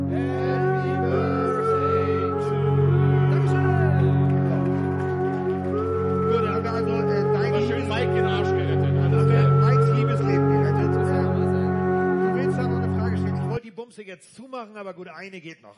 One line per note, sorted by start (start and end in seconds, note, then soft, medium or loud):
0.00 13.57 F#2 medium
0.00 13.57 C#3 medium
0.06 0.17 F4 medium
0.17 1.20 F#4 medium
1.19 2.34 A4 medium
2.32 2.89 G#4 medium
2.87 3.43 F#4 medium
3.44 4.25 F#4 medium
4.57 5.66 F#4 medium
5.70 6.84 A4 medium
6.82 7.98 G#4 medium
7.96 8.81 F#4 medium
9.10 10.24 A4 medium
10.22 10.81 G#4 medium
10.79 11.36 F#4 medium
11.38 13.03 F#4 medium